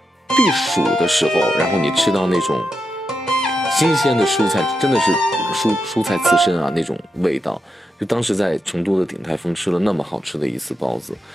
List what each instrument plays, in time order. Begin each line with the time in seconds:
0.30 cuban tres C4, violin C6
0.49 violin G5
0.67 cuban tres F4, violin A5
0.85 cuban tres A#4, violin F5
1.03 violin D#5
1.22 cuban tres G4, violin D#5
1.42 cuban tres A#4
1.59 cuban tres C4, violin E5
1.98 cuban tres E4
2.16 cuban tres G4
2.34 cuban tres C5
2.72 cuban tres A4
3.09 cuban tres C4
3.28 cuban tres C4, violin C6
3.46 violin G5
3.65 cuban tres F4
3.83 cuban tres A#4, violin A5
4.02 violin F5
4.21 cuban tres G4, violin G5
4.39 cuban tres A#4, violin A5
4.58 cuban tres C4, violin G5
4.77 violin G5
4.95 cuban tres E4, violin A#5
5.13 cuban tres G4
5.32 cuban tres C5, violin A5
5.69 cuban tres A4
6.07 cuban tres C4
6.25 cuban tres F4 C5 F5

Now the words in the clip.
避暑的时候，然后你吃到那种新鲜的蔬菜，真的是蔬蔬菜刺身啊那种味道。就当时在成都的鼎泰丰吃了那么好吃的一次包子，